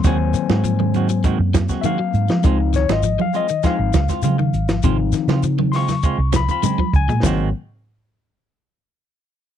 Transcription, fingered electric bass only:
\new Staff \with { instrumentName = "Fingered electric bass" } { \clef bass \time 4/4 \key aes \mixolydian \tempo 4 = 100 ees,8 r16 aes,4. ges,8 r8. aes,16 f16 | des,8. aes,,8 r4 aes,,16 des,16 r16 des8 aes,,8 | aes,,8 r16 des4. c,8 r8. des,16 bes,16 | aes,,8 r2. r8 | }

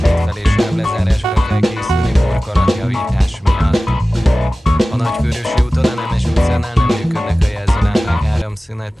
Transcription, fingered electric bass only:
\new Staff \with { instrumentName = "Fingered electric bass" } { \clef bass \time 4/4 \key b \mixolydian \tempo 4 = 114 e,8 r16 gis,16 r16 e16 r16 fis,16 r8. gis,16 r8 e,16 ais,,16 | b,,8 r16 fis,16 r16 b,16 r16 b,,16 r8. dis,16 r16 b,,16 a,,16 ais,,16 | b,,8 r16 dis,16 r16 b,16 r16 d,16 r8. dis,16 r8 b,,16 dis,16 | e,8 r16 b,16 r16 e16 r16 e,16 r8. gis,16 r16 e,16 d,16 dis,16 | }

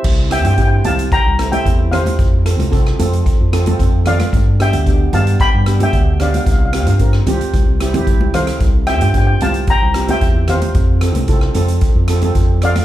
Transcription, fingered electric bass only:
\new Staff \with { instrumentName = "Fingered electric bass" } { \clef bass \time 4/4 \key c \mixolydian \tempo 4 = 112 c,8. g,8. c,8 r16 c,8. e,4 | f,8. c,8. f,8 r16 f,8. f,4 | g,8. d,8. g,8 r16 g,8. d,4 | c,8. g,8. c,16 r16 c,16 c,8. c,4 |
c,8. g,8. c,8 r16 c,8. e,4 | f,8. c,8. f,8 r16 f,8. f,4 | }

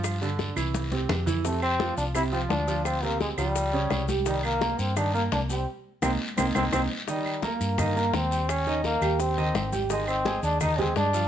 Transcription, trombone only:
\new Staff \with { instrumentName = "Trombone" } { \time 4/4 \key c \minor \tempo 4 = 170 r1 | a8 c'4 d'8 e'8 c'8 d'4 | c'8 bes8 aes8 g2 r8 | g8 bes4 c'8 d'8 bes8 d'8 c'8 |
r4 c'8 r8 c'8 c'8 c'8 r8 | g4 bes2 c'4 | des'4 bes4 c'4. r8 | aes8 c'4 d'8 ees'8 c'8 d'4 | }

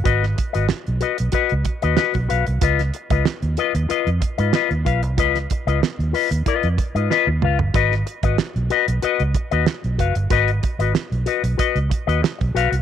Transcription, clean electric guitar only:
\new Staff \with { instrumentName = "Clean electric guitar" } { \time 4/4 \key gis \dorian \tempo 4 = 94 <fis' b' dis''>16 r8 <fis' b' dis''>16 r8 <fis' b' dis''>16 r16 <fis' b' dis''>16 r8 <fis' b' dis''>16 <fis' b' dis''>16 r16 <fis' b' eis''>16 r16 | <eis' b' dis''>16 r8 <eis' b' dis''>16 r8 <eis' b' dis''>16 r16 <eis' b' dis''>16 r8 <eis' b' dis''>16 <eis' b' dis''>16 r16 <eis' b' eis''>16 r16 | <eis' b' dis''>16 r8 <eis' b' dis''>16 r8 <eis' b' dis''>16 r16 <eis' b' dis''>16 r8 <eis' b' dis''>16 <eis' b' dis''>16 r16 <eis' b' eis''>16 r16 | <fis' b' dis''>16 r8 <fis' b' dis''>16 r8 <fis' b' dis''>16 r16 <fis' b' dis''>16 r8 <fis' b' dis''>16 r8 <fis' b' eis''>16 r16 |
<fis' b' dis''>16 r8 <fis' b' dis''>16 r8 <fis' b' dis''>16 r16 <fis' b' dis''>16 r8 <fis' b' dis''>16 r8 <fis' b' eis''>16 r16 | }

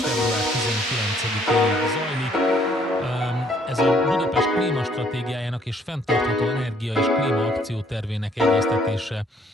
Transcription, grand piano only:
\new Staff \with { instrumentName = "Grand piano" } { \time 4/4 \key b \major \tempo 4 = 104 << { r1 | r4. fis''8 e''8 gis''8 ais''8 b''8 | r1 | r1 | } \\ { <b dis' fis' ais'>4 r4. <b dis' fis' ais'>4 r8 | <cis' e' fis' ais'>4 r4. <cis' e' fis' ais'>4 <b dis' fis' gis'>8~ | <b dis' fis' gis'>4 r4. <b dis' fis' gis'>4 r8 | <b cis' e' gis'>4 r4. <b cis' e' ais'>4 r8 | } >> }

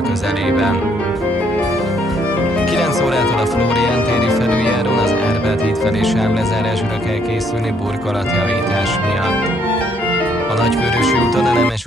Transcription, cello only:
\new Staff \with { instrumentName = "Cello" } { \clef bass \time 6/8 \key f \dorian \tempo 4. = 104 bes,8 d8 c8 bes,8 aes,8 g,8 | aes4. e4. | f4. aes4. | \key bes \major ees2. |
d4. ees4. | f4. f4. | d4. c4 r8 | f8 d8 g8 f8 ees8 g8 |
f8 a8 g8 f8 ees8 d8 | bes8 g8 c'8 bes8 aes8 c'8 | }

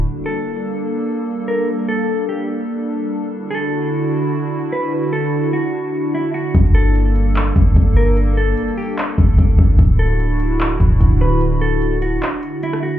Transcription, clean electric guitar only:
\new Staff \with { instrumentName = "Clean electric guitar" } { \time 4/4 \key g \lydian \tempo 4 = 148 r8 a'4. r4. bes'8 | r8 a'4 g'8 r2 | r8 a'4. r4. b'8 | r8 a'4 fis'4. e'8 fis'8 |
r8 a'4. r4. bes'8 | r8 a'4 g'8 r2 | r8 a'4. r4. b'8 | r8 a'4 fis'4. e'8 fis'8 | }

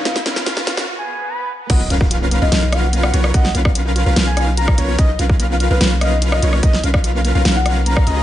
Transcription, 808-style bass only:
\new Staff \with { instrumentName = "808-style bass" } { \clef bass \time 4/4 \key b \lydian \tempo 4 = 146 b,,8 b,,4~ b,,16 b,,16 r2 | b,,8 b,,4~ b,,16 b,,16 b,,4. b,,8 | b,,8 b,,4~ b,,16 b,,16 b,,4. b,,8 | b,,8 b,,4~ b,,16 b,,16 b,,4. b,,8 |
b,,8 b,,4~ b,,16 b,,16 b,,4. cis,8 | }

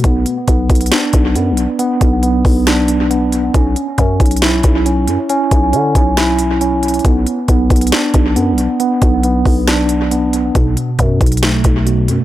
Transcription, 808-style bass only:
\new Staff \with { instrumentName = "808-style bass" } { \clef bass \time 4/4 \key b \minor \tempo 4 = 137 b,,8 r8 b,,8 b,,8 r8 b,,8 fis,16. b,,16. r16 | r8 b,,4 b,,2~ b,,8 | b,,8 r8 fis,8 b,,4 b,,4 fis,16 r16 | r8 b,,8 d8 b,,2~ b,,8 |
b,,8 r8 b,,8 b,,8 r8 b,,8 fis,16. b,,16. r16 | r8 b,,4 b,,2~ b,,8 | b,,8 r8 fis,8 b,,4 b,,4 fis,16 r16 | }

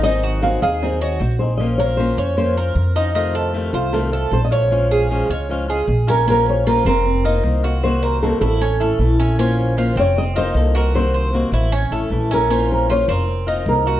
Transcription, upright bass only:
\new Staff \with { instrumentName = "Upright bass" } { \clef bass \time 4/4 \key bes \minor \tempo 4 = 154 aes,,4. ees,4. bes,,4~ | bes,,4. f,4. f,4~ | f,4. c,4. bes,,4~ | bes,,4. des,4. bes,,4~ |
bes,,4. f,,4. c,4~ | c,4. a,,4. bes,,4~ | bes,,4. f,,4. c,4~ | c,4. a,,4 a,,8 bes,,4~ |
bes,,4. f,,4. c,4 | }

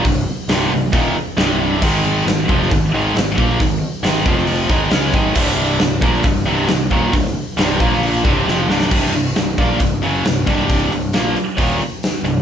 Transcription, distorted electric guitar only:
\new Staff \with { instrumentName = "Distorted electric guitar" } { \clef bass \time 4/4 \key c \phrygian \tempo 4 = 135 <c, g,>8 r8 <c, g, c>8 <c, g,>8 <ees, bes, ees>8 r8 <c, g, c>4 | <aes, ees aes>4 <aes, ees>8 <f, c f>8 <aes, ees>8 <aes, ees aes>8 <aes, ees>8 <bes, f bes>8 | <aes, ees>8 r8 <aes, ees aes>8 <f, c f>4 <aes, ees aes>8 <des aes des'>8 <aes, ees aes>8 | <c, g, c>4 <c, g,>8 <bes, f bes>8 <c, g,>8 <c, g, c>8 <c, g,>8 <ees, bes, ees>8 |
<c, g,>8 r8 <c, g, c>8 <bes, f bes>4 <c, g, c>8 <f, c f>8 <c, g, c>8 | <c, g, c>8 <c, g,>8 <c, g,>8 <bes, f bes>8 <c, g,>8 <fis, des fis>8 <c, g,>8 <c, g, c>8~ | <c, g, c>8 <c, g,>8 <bes, f bes>8 r8 <ees, bes, ees>8 r4 <c, g,>8 | }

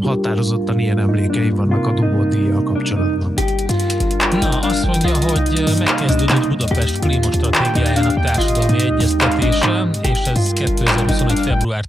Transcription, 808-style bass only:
\new Staff \with { instrumentName = "808-style bass" } { \clef bass \time 4/4 \key g \phrygian \tempo 4 = 144 r1 | r1 | g,,8. g,8. g,,4 g,,4 g,,8 | c,8. c,8. g,8 r8 c,8 c8. ees,16 |
ees,8 g,16 ees,8. ees,8 r8 ees,4 ees,8 | aes,,8. aes,8 c,16 ees,4 aes,,8 aes,4 | g,,8. g,8. g,,4 g,,4 g,,8 | }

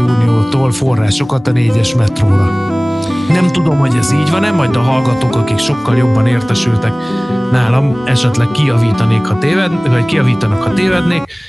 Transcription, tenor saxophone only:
\new Staff \with { instrumentName = "Tenor saxophone" } { \time 4/4 \key e \minor \tempo 4 = 149 b8 d'4. r2 | c'4 e'8 fis'4 e'4 d'8 | c'4 e'8 fis'4 e'4 d'8 | c'4 e'4 d'8 c'4 b8~ |
b2. a8 b8~ | b8 d'4 e'8 d'4 fis'4 | e'4 d'4 e'8 b8 b8 cis'8 | }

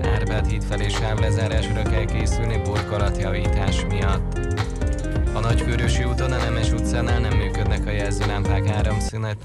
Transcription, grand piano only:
\new Staff \with { instrumentName = "Grand piano" } { \clef bass \time 4/4 \key f \dorian \tempo 4 = 132 g,8 d8 g,8 g,8 g,8 d8 g8 bes8 | f,8 c8 f,8 f,8 f,8 c8 f8 aes8 | f,8 c8 f,8 f,8 f,8 c8 f8 aes8 | c8 ees8 c8 c8 c8 ees8 g8 c'8 |
g,8 d8 g,8 g,8 g,8 d8 g8 bes8 | }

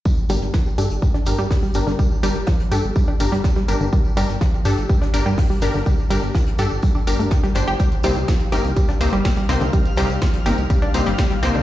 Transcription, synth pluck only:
\new Staff \with { instrumentName = "Synth pluck" } { \clef bass \time 4/4 \key g \minor \tempo 4 = 124 g16 r16 g16 r16 f16 r16 g'16 r16 g16 d'16 r16 g16 r16 g16 r16 d16 | g16 r16 g16 r16 f16 r16 g'16 r16 g16 d'16 r16 g16 r16 g16 r16 d16 | g16 r16 g16 r16 f16 r16 g'16 r16 g16 d'16 r16 g16 r16 g16 r16 d16 | g16 r16 g16 r16 f16 r16 g'16 r16 g16 d'16 r16 a16 r16 g16 r16 g'16 |
g16 r16 g16 r16 f16 r16 g'16 r16 g16 d'16 r16 g16 g16 g16 r16 d16 | g16 r16 g16 r16 f16 r16 g'16 r16 g16 d'16 r16 g16 g16 g16 r16 d16 | }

